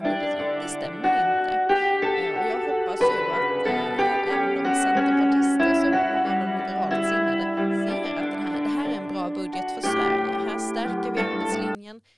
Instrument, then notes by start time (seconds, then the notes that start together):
steel-string acoustic guitar
0.04 D2 D4
0.39 D3
1.04 D3 F#4
1.69 G4
2.02 B2 A4
2.36 F#4
2.68 F#4
3.00 D3 B4
3.33 C#3
3.65 B2 A4
3.98 A2 G4
4.31 C#4
4.65 F#4
4.95 A3 C#4
5.59 E4
5.92 B2 F#4
6.25 G3
6.59 G3
6.91 D3 E4
7.57 G3
7.88 D2 D4
8.21 D3
8.54 D3
8.85 D3
9.53 F#4
9.83 A2 G4
10.84 F#2
11.17 G2 A4
11.51 A2